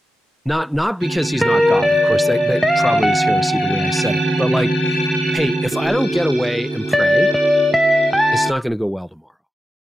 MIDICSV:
0, 0, Header, 1, 3, 480
1, 0, Start_track
1, 0, Tempo, 787402
1, 601, Time_signature, 12, 3, 24, 8
1, 5191, End_track
2, 0, Start_track
2, 0, Title_t, "Electric slide guitar"
2, 0, Program_c, 0, 29
2, 862, Note_on_c, 0, 70, 60
2, 1085, Note_off_c, 0, 70, 0
2, 1112, Note_on_c, 0, 74, 44
2, 1563, Note_off_c, 0, 74, 0
2, 1601, Note_on_c, 0, 77, 50
2, 1815, Note_off_c, 0, 77, 0
2, 1846, Note_on_c, 0, 78, 59
2, 3239, Note_off_c, 0, 78, 0
2, 4226, Note_on_c, 0, 74, 57
2, 4446, Note_off_c, 0, 74, 0
2, 4476, Note_on_c, 0, 74, 53
2, 4691, Note_off_c, 0, 74, 0
2, 4717, Note_on_c, 0, 76, 55
2, 4931, Note_off_c, 0, 76, 0
2, 4957, Note_on_c, 0, 81, 48
2, 5171, Note_off_c, 0, 81, 0
2, 5191, End_track
3, 0, Start_track
3, 0, Title_t, "Tonewheel organ"
3, 0, Program_c, 1, 16
3, 615, Note_on_c, 1, 52, 45
3, 616, Note_on_c, 1, 81, 44
3, 620, Note_on_c, 1, 50, 44
3, 622, Note_on_c, 1, 60, 43
3, 622, Note_on_c, 1, 66, 44
3, 3464, Note_off_c, 1, 52, 0
3, 3465, Note_off_c, 1, 81, 0
3, 3466, Note_off_c, 1, 50, 0
3, 3467, Note_off_c, 1, 60, 0
3, 3467, Note_off_c, 1, 66, 0
3, 3481, Note_on_c, 1, 66, 47
3, 3485, Note_on_c, 1, 60, 44
3, 3486, Note_on_c, 1, 50, 43
3, 3488, Note_on_c, 1, 64, 43
3, 3489, Note_on_c, 1, 69, 47
3, 5191, Note_off_c, 1, 50, 0
3, 5191, Note_off_c, 1, 60, 0
3, 5191, Note_off_c, 1, 64, 0
3, 5191, Note_off_c, 1, 66, 0
3, 5191, Note_off_c, 1, 69, 0
3, 5191, End_track
0, 0, End_of_file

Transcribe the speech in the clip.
Not, not because he's not God, of course, that, that probably is heresy the way I said it, but like, hey, if I don't get away and pray, it's not going to go well tomorrow.